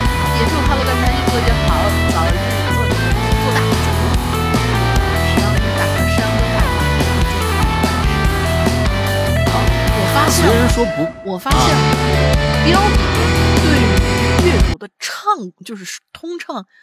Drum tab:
CC |----------------|----------------|----------------|----------------|
HH |o-o-o-o-o-o-o-o-|o-o-o-o-o-o-o-o-|o-o-o-o-o-o-o-o-|o-o-o-o-o-o-o-o-|
SD |----o-------o---|----o-------o--o|----o-------o---|----o-------o---|
BD |o-----o---o---o-|o-----o-------o-|o-------o-------|o-----o-------o-|

CC |----------------|----------------|--------x-------|x-x-x-x-x-x-x-x-|
HH |o-o-o-o-o-o-o-o-|o-o-o-o-o-o-o-o-|o-o-o-o---------|----------------|
SD |----o-------o---|----o-------o---|----o-----------|----o-------o---|
BD |o-----o---o---o-|o-----o-------o-|o-------o-------|o-------o-----o-|

CC |x-x-x-x-x-x-x-x-|
HH |----------------|
SD |--o-o-------o---|
BD |--------o-----o-|